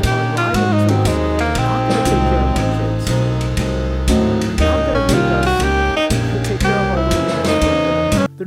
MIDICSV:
0, 0, Header, 1, 8, 480
1, 0, Start_track
1, 0, Tempo, 505476
1, 518, Time_signature, 4, 2, 24, 8
1, 7846, End_track
2, 0, Start_track
2, 0, Title_t, "Saxophone section"
2, 0, Program_c, 0, 65
2, 0, Note_on_c, 0, 63, 65
2, 0, Note_on_c, 0, 70, 57
2, 0, Note_on_c, 0, 75, 63
2, 0, Note_on_c, 0, 79, 79
2, 333, Note_off_c, 0, 70, 0
2, 333, Note_off_c, 0, 75, 0
2, 333, Note_off_c, 0, 79, 0
2, 494, Note_on_c, 0, 72, 58
2, 498, Note_on_c, 0, 68, 68
2, 502, Note_on_c, 0, 75, 69
2, 2409, Note_off_c, 0, 68, 0
2, 2460, Note_on_c, 0, 69, 59
2, 4308, Note_off_c, 0, 72, 0
2, 4309, Note_off_c, 0, 63, 0
2, 4312, Note_off_c, 0, 75, 0
2, 4347, Note_on_c, 0, 63, 73
2, 4348, Note_on_c, 0, 79, 82
2, 4350, Note_off_c, 0, 69, 0
2, 4354, Note_on_c, 0, 73, 68
2, 4359, Note_on_c, 0, 70, 64
2, 6245, Note_off_c, 0, 73, 0
2, 6253, Note_off_c, 0, 63, 0
2, 6253, Note_off_c, 0, 79, 0
2, 6256, Note_on_c, 0, 72, 69
2, 6256, Note_on_c, 0, 73, 74
2, 6259, Note_on_c, 0, 61, 71
2, 7846, Note_off_c, 0, 61, 0
2, 7846, Note_off_c, 0, 70, 0
2, 7846, Note_off_c, 0, 72, 0
2, 7846, Note_off_c, 0, 73, 0
2, 7846, End_track
3, 0, Start_track
3, 0, Title_t, "Tenor saxophone"
3, 0, Program_c, 1, 66
3, 61, Note_on_c, 1, 67, 74
3, 351, Note_off_c, 1, 67, 0
3, 359, Note_on_c, 1, 65, 86
3, 522, Note_on_c, 1, 66, 94
3, 536, Note_off_c, 1, 65, 0
3, 687, Note_on_c, 1, 63, 80
3, 702, Note_off_c, 1, 66, 0
3, 849, Note_on_c, 1, 60, 73
3, 863, Note_off_c, 1, 63, 0
3, 1012, Note_on_c, 1, 56, 68
3, 1026, Note_off_c, 1, 60, 0
3, 1326, Note_off_c, 1, 56, 0
3, 1332, Note_on_c, 1, 58, 91
3, 1505, Note_on_c, 1, 60, 89
3, 1519, Note_off_c, 1, 58, 0
3, 2932, Note_off_c, 1, 60, 0
3, 4378, Note_on_c, 1, 63, 82
3, 4669, Note_off_c, 1, 63, 0
3, 4697, Note_on_c, 1, 61, 93
3, 4878, Note_on_c, 1, 65, 88
3, 4893, Note_off_c, 1, 61, 0
3, 5181, Note_off_c, 1, 65, 0
3, 5188, Note_on_c, 1, 66, 99
3, 5357, Note_on_c, 1, 67, 103
3, 5371, Note_off_c, 1, 66, 0
3, 5658, Note_off_c, 1, 67, 0
3, 5663, Note_on_c, 1, 63, 95
3, 5750, Note_off_c, 1, 63, 0
3, 6311, Note_on_c, 1, 67, 86
3, 6596, Note_off_c, 1, 67, 0
3, 6615, Note_on_c, 1, 64, 85
3, 7055, Note_off_c, 1, 64, 0
3, 7101, Note_on_c, 1, 63, 92
3, 7762, Note_on_c, 1, 61, 78
3, 7776, Note_off_c, 1, 63, 0
3, 7846, Note_off_c, 1, 61, 0
3, 7846, End_track
4, 0, Start_track
4, 0, Title_t, "Steel-string acoustic guitar"
4, 0, Program_c, 2, 25
4, 48, Note_on_c, 2, 51, 54
4, 53, Note_on_c, 2, 58, 57
4, 59, Note_on_c, 2, 61, 60
4, 60, Note_on_c, 2, 67, 62
4, 382, Note_off_c, 2, 51, 0
4, 385, Note_off_c, 2, 58, 0
4, 388, Note_off_c, 2, 61, 0
4, 388, Note_off_c, 2, 67, 0
4, 532, Note_on_c, 2, 44, 44
4, 538, Note_on_c, 2, 54, 47
4, 544, Note_on_c, 2, 60, 45
4, 554, Note_on_c, 2, 63, 54
4, 864, Note_off_c, 2, 44, 0
4, 867, Note_off_c, 2, 54, 0
4, 870, Note_off_c, 2, 60, 0
4, 875, Note_off_c, 2, 63, 0
4, 1013, Note_on_c, 2, 44, 58
4, 1016, Note_on_c, 2, 54, 60
4, 1021, Note_on_c, 2, 60, 69
4, 1024, Note_on_c, 2, 63, 65
4, 1345, Note_off_c, 2, 44, 0
4, 1346, Note_off_c, 2, 54, 0
4, 1349, Note_off_c, 2, 60, 0
4, 1350, Note_off_c, 2, 63, 0
4, 1482, Note_on_c, 2, 44, 44
4, 1496, Note_on_c, 2, 54, 51
4, 1500, Note_on_c, 2, 60, 48
4, 1507, Note_on_c, 2, 63, 54
4, 1819, Note_off_c, 2, 44, 0
4, 1826, Note_off_c, 2, 54, 0
4, 1828, Note_off_c, 2, 60, 0
4, 1832, Note_off_c, 2, 63, 0
4, 1955, Note_on_c, 2, 44, 53
4, 1961, Note_on_c, 2, 54, 55
4, 1964, Note_on_c, 2, 60, 62
4, 1974, Note_on_c, 2, 63, 56
4, 2296, Note_off_c, 2, 44, 0
4, 2299, Note_off_c, 2, 54, 0
4, 2300, Note_off_c, 2, 60, 0
4, 2305, Note_off_c, 2, 63, 0
4, 2438, Note_on_c, 2, 45, 51
4, 2446, Note_on_c, 2, 54, 52
4, 2454, Note_on_c, 2, 60, 55
4, 2464, Note_on_c, 2, 63, 60
4, 2777, Note_off_c, 2, 45, 0
4, 2781, Note_off_c, 2, 54, 0
4, 2785, Note_off_c, 2, 60, 0
4, 2790, Note_off_c, 2, 63, 0
4, 2925, Note_on_c, 2, 45, 68
4, 2934, Note_on_c, 2, 54, 66
4, 2937, Note_on_c, 2, 60, 70
4, 2948, Note_on_c, 2, 63, 76
4, 3261, Note_off_c, 2, 45, 0
4, 3265, Note_off_c, 2, 54, 0
4, 3267, Note_off_c, 2, 60, 0
4, 3273, Note_off_c, 2, 63, 0
4, 3388, Note_on_c, 2, 45, 51
4, 3399, Note_on_c, 2, 54, 56
4, 3408, Note_on_c, 2, 60, 58
4, 3414, Note_on_c, 2, 63, 57
4, 3732, Note_off_c, 2, 45, 0
4, 3738, Note_off_c, 2, 54, 0
4, 3742, Note_off_c, 2, 60, 0
4, 3746, Note_off_c, 2, 63, 0
4, 3871, Note_on_c, 2, 45, 69
4, 3882, Note_on_c, 2, 54, 71
4, 3887, Note_on_c, 2, 60, 69
4, 3888, Note_on_c, 2, 63, 75
4, 4214, Note_off_c, 2, 45, 0
4, 4219, Note_off_c, 2, 54, 0
4, 4222, Note_off_c, 2, 60, 0
4, 4222, Note_off_c, 2, 63, 0
4, 4357, Note_on_c, 2, 51, 47
4, 4365, Note_on_c, 2, 58, 48
4, 4376, Note_on_c, 2, 61, 51
4, 4379, Note_on_c, 2, 67, 47
4, 4696, Note_off_c, 2, 51, 0
4, 4701, Note_off_c, 2, 58, 0
4, 4706, Note_off_c, 2, 61, 0
4, 4708, Note_off_c, 2, 67, 0
4, 4839, Note_on_c, 2, 51, 59
4, 4848, Note_on_c, 2, 58, 64
4, 4848, Note_on_c, 2, 61, 68
4, 4856, Note_on_c, 2, 67, 65
4, 5178, Note_off_c, 2, 51, 0
4, 5182, Note_off_c, 2, 58, 0
4, 5182, Note_off_c, 2, 61, 0
4, 5186, Note_off_c, 2, 67, 0
4, 5317, Note_on_c, 2, 51, 45
4, 5326, Note_on_c, 2, 58, 46
4, 5335, Note_on_c, 2, 61, 53
4, 5338, Note_on_c, 2, 67, 53
4, 5656, Note_off_c, 2, 51, 0
4, 5661, Note_off_c, 2, 58, 0
4, 5665, Note_off_c, 2, 61, 0
4, 5667, Note_off_c, 2, 67, 0
4, 5795, Note_on_c, 2, 51, 55
4, 5801, Note_on_c, 2, 58, 68
4, 5806, Note_on_c, 2, 61, 59
4, 5810, Note_on_c, 2, 67, 65
4, 6135, Note_off_c, 2, 51, 0
4, 6138, Note_off_c, 2, 58, 0
4, 6141, Note_off_c, 2, 61, 0
4, 6143, Note_off_c, 2, 67, 0
4, 6279, Note_on_c, 2, 48, 44
4, 6288, Note_on_c, 2, 52, 46
4, 6302, Note_on_c, 2, 58, 53
4, 6307, Note_on_c, 2, 61, 53
4, 6617, Note_off_c, 2, 48, 0
4, 6622, Note_off_c, 2, 52, 0
4, 6629, Note_off_c, 2, 58, 0
4, 6631, Note_off_c, 2, 61, 0
4, 6767, Note_on_c, 2, 48, 58
4, 6774, Note_on_c, 2, 52, 56
4, 6774, Note_on_c, 2, 58, 66
4, 6785, Note_on_c, 2, 61, 70
4, 7101, Note_off_c, 2, 48, 0
4, 7104, Note_off_c, 2, 52, 0
4, 7105, Note_off_c, 2, 58, 0
4, 7110, Note_off_c, 2, 61, 0
4, 7243, Note_on_c, 2, 48, 43
4, 7251, Note_on_c, 2, 52, 52
4, 7262, Note_on_c, 2, 58, 50
4, 7271, Note_on_c, 2, 61, 55
4, 7579, Note_off_c, 2, 48, 0
4, 7583, Note_off_c, 2, 52, 0
4, 7588, Note_off_c, 2, 58, 0
4, 7593, Note_off_c, 2, 61, 0
4, 7725, Note_on_c, 2, 48, 65
4, 7734, Note_on_c, 2, 52, 59
4, 7740, Note_on_c, 2, 58, 59
4, 7740, Note_on_c, 2, 61, 66
4, 7846, Note_off_c, 2, 48, 0
4, 7846, Note_off_c, 2, 52, 0
4, 7846, Note_off_c, 2, 58, 0
4, 7846, Note_off_c, 2, 61, 0
4, 7846, End_track
5, 0, Start_track
5, 0, Title_t, "Upright piano"
5, 0, Program_c, 3, 0
5, 846, Note_on_c, 3, 54, 54
5, 847, Note_on_c, 3, 51, 58
5, 851, Note_on_c, 3, 66, 65
5, 853, Note_on_c, 3, 56, 52
5, 856, Note_on_c, 3, 60, 55
5, 985, Note_off_c, 3, 51, 0
5, 985, Note_off_c, 3, 54, 0
5, 987, Note_off_c, 3, 66, 0
5, 988, Note_off_c, 3, 56, 0
5, 990, Note_off_c, 3, 60, 0
5, 1956, Note_on_c, 3, 54, 49
5, 1959, Note_on_c, 3, 51, 56
5, 1962, Note_on_c, 3, 56, 52
5, 1963, Note_on_c, 3, 65, 61
5, 1965, Note_on_c, 3, 60, 53
5, 2437, Note_off_c, 3, 54, 0
5, 2439, Note_off_c, 3, 51, 0
5, 2440, Note_off_c, 3, 56, 0
5, 2441, Note_off_c, 3, 65, 0
5, 2442, Note_off_c, 3, 60, 0
5, 3879, Note_on_c, 3, 51, 60
5, 3879, Note_on_c, 3, 57, 54
5, 3880, Note_on_c, 3, 60, 53
5, 3881, Note_on_c, 3, 54, 50
5, 3883, Note_on_c, 3, 66, 65
5, 4170, Note_off_c, 3, 51, 0
5, 4170, Note_off_c, 3, 57, 0
5, 4170, Note_off_c, 3, 60, 0
5, 4171, Note_off_c, 3, 54, 0
5, 4171, Note_off_c, 3, 66, 0
5, 4840, Note_on_c, 3, 55, 56
5, 4842, Note_on_c, 3, 51, 60
5, 4842, Note_on_c, 3, 58, 51
5, 4844, Note_on_c, 3, 61, 51
5, 4850, Note_on_c, 3, 67, 62
5, 5130, Note_off_c, 3, 55, 0
5, 5131, Note_off_c, 3, 51, 0
5, 5131, Note_off_c, 3, 58, 0
5, 5132, Note_off_c, 3, 61, 0
5, 5135, Note_off_c, 3, 67, 0
5, 7846, End_track
6, 0, Start_track
6, 0, Title_t, "Upright bass"
6, 0, Program_c, 4, 32
6, 31, Note_on_c, 4, 46, 88
6, 500, Note_off_c, 4, 46, 0
6, 509, Note_on_c, 4, 44, 88
6, 979, Note_off_c, 4, 44, 0
6, 995, Note_on_c, 4, 39, 84
6, 1462, Note_off_c, 4, 39, 0
6, 1477, Note_on_c, 4, 34, 81
6, 1943, Note_off_c, 4, 34, 0
6, 1951, Note_on_c, 4, 36, 90
6, 2420, Note_off_c, 4, 36, 0
6, 2430, Note_on_c, 4, 33, 95
6, 2900, Note_off_c, 4, 33, 0
6, 2912, Note_on_c, 4, 35, 93
6, 3380, Note_off_c, 4, 35, 0
6, 3392, Note_on_c, 4, 36, 75
6, 3861, Note_off_c, 4, 36, 0
6, 3872, Note_on_c, 4, 38, 90
6, 4340, Note_off_c, 4, 38, 0
6, 4349, Note_on_c, 4, 39, 93
6, 4517, Note_off_c, 4, 39, 0
6, 4517, Note_on_c, 4, 37, 62
6, 4664, Note_off_c, 4, 37, 0
6, 4669, Note_on_c, 4, 34, 63
6, 4822, Note_off_c, 4, 34, 0
6, 4829, Note_on_c, 4, 36, 85
6, 5299, Note_off_c, 4, 36, 0
6, 5309, Note_on_c, 4, 37, 75
6, 5614, Note_off_c, 4, 37, 0
6, 5792, Note_on_c, 4, 34, 97
6, 6260, Note_off_c, 4, 34, 0
6, 6270, Note_on_c, 4, 36, 89
6, 6739, Note_off_c, 4, 36, 0
6, 6753, Note_on_c, 4, 41, 92
6, 7220, Note_off_c, 4, 41, 0
6, 7232, Note_on_c, 4, 40, 89
6, 7700, Note_off_c, 4, 40, 0
6, 7707, Note_on_c, 4, 43, 98
6, 7846, Note_off_c, 4, 43, 0
6, 7846, End_track
7, 0, Start_track
7, 0, Title_t, "Muted upright bass strokes"
7, 5645, Note_on_c, 9, 29, 45
7, 5740, Note_off_c, 9, 29, 0
7, 7846, End_track
8, 0, Start_track
8, 0, Title_t, "Drums"
8, 30, Note_on_c, 9, 36, 20
8, 31, Note_on_c, 9, 44, 59
8, 31, Note_on_c, 9, 51, 74
8, 125, Note_off_c, 9, 36, 0
8, 126, Note_off_c, 9, 44, 0
8, 126, Note_off_c, 9, 51, 0
8, 350, Note_on_c, 9, 51, 49
8, 445, Note_off_c, 9, 51, 0
8, 512, Note_on_c, 9, 36, 20
8, 514, Note_on_c, 9, 51, 67
8, 607, Note_off_c, 9, 36, 0
8, 609, Note_off_c, 9, 51, 0
8, 840, Note_on_c, 9, 51, 47
8, 935, Note_off_c, 9, 51, 0
8, 995, Note_on_c, 9, 36, 24
8, 998, Note_on_c, 9, 44, 60
8, 998, Note_on_c, 9, 51, 69
8, 1090, Note_off_c, 9, 36, 0
8, 1093, Note_off_c, 9, 44, 0
8, 1093, Note_off_c, 9, 51, 0
8, 1317, Note_on_c, 9, 51, 44
8, 1412, Note_off_c, 9, 51, 0
8, 1472, Note_on_c, 9, 51, 69
8, 1473, Note_on_c, 9, 36, 24
8, 1567, Note_off_c, 9, 51, 0
8, 1568, Note_off_c, 9, 36, 0
8, 1797, Note_on_c, 9, 38, 52
8, 1892, Note_off_c, 9, 38, 0
8, 1949, Note_on_c, 9, 44, 54
8, 1949, Note_on_c, 9, 51, 74
8, 1951, Note_on_c, 9, 36, 25
8, 2044, Note_off_c, 9, 44, 0
8, 2044, Note_off_c, 9, 51, 0
8, 2046, Note_off_c, 9, 36, 0
8, 2429, Note_on_c, 9, 51, 71
8, 2431, Note_on_c, 9, 36, 21
8, 2524, Note_off_c, 9, 51, 0
8, 2525, Note_off_c, 9, 36, 0
8, 2910, Note_on_c, 9, 36, 19
8, 2911, Note_on_c, 9, 44, 59
8, 2911, Note_on_c, 9, 51, 74
8, 3005, Note_off_c, 9, 36, 0
8, 3006, Note_off_c, 9, 44, 0
8, 3006, Note_off_c, 9, 51, 0
8, 3235, Note_on_c, 9, 51, 44
8, 3330, Note_off_c, 9, 51, 0
8, 3389, Note_on_c, 9, 51, 68
8, 3391, Note_on_c, 9, 36, 30
8, 3484, Note_off_c, 9, 51, 0
8, 3486, Note_off_c, 9, 36, 0
8, 3870, Note_on_c, 9, 36, 29
8, 3870, Note_on_c, 9, 44, 61
8, 3870, Note_on_c, 9, 51, 73
8, 3965, Note_off_c, 9, 36, 0
8, 3965, Note_off_c, 9, 44, 0
8, 3965, Note_off_c, 9, 51, 0
8, 4190, Note_on_c, 9, 51, 53
8, 4285, Note_off_c, 9, 51, 0
8, 4348, Note_on_c, 9, 51, 61
8, 4349, Note_on_c, 9, 36, 21
8, 4443, Note_off_c, 9, 51, 0
8, 4444, Note_off_c, 9, 36, 0
8, 4830, Note_on_c, 9, 36, 27
8, 4830, Note_on_c, 9, 44, 61
8, 4830, Note_on_c, 9, 51, 76
8, 4925, Note_off_c, 9, 36, 0
8, 4925, Note_off_c, 9, 44, 0
8, 4925, Note_off_c, 9, 51, 0
8, 5153, Note_on_c, 9, 51, 49
8, 5248, Note_off_c, 9, 51, 0
8, 5313, Note_on_c, 9, 36, 22
8, 5315, Note_on_c, 9, 51, 70
8, 5408, Note_off_c, 9, 36, 0
8, 5410, Note_off_c, 9, 51, 0
8, 5793, Note_on_c, 9, 36, 25
8, 5794, Note_on_c, 9, 44, 67
8, 5794, Note_on_c, 9, 51, 75
8, 5888, Note_off_c, 9, 36, 0
8, 5889, Note_off_c, 9, 44, 0
8, 5889, Note_off_c, 9, 51, 0
8, 6118, Note_on_c, 9, 51, 49
8, 6213, Note_off_c, 9, 51, 0
8, 6270, Note_on_c, 9, 51, 75
8, 6273, Note_on_c, 9, 36, 27
8, 6365, Note_off_c, 9, 51, 0
8, 6368, Note_off_c, 9, 36, 0
8, 6751, Note_on_c, 9, 44, 52
8, 6751, Note_on_c, 9, 51, 68
8, 6753, Note_on_c, 9, 36, 19
8, 6846, Note_off_c, 9, 44, 0
8, 6846, Note_off_c, 9, 51, 0
8, 6848, Note_off_c, 9, 36, 0
8, 6909, Note_on_c, 9, 38, 29
8, 7004, Note_off_c, 9, 38, 0
8, 7068, Note_on_c, 9, 38, 46
8, 7068, Note_on_c, 9, 51, 47
8, 7163, Note_off_c, 9, 38, 0
8, 7163, Note_off_c, 9, 51, 0
8, 7231, Note_on_c, 9, 51, 71
8, 7232, Note_on_c, 9, 36, 25
8, 7326, Note_off_c, 9, 51, 0
8, 7327, Note_off_c, 9, 36, 0
8, 7707, Note_on_c, 9, 44, 59
8, 7707, Note_on_c, 9, 51, 80
8, 7712, Note_on_c, 9, 36, 23
8, 7802, Note_off_c, 9, 44, 0
8, 7802, Note_off_c, 9, 51, 0
8, 7807, Note_off_c, 9, 36, 0
8, 7846, End_track
0, 0, End_of_file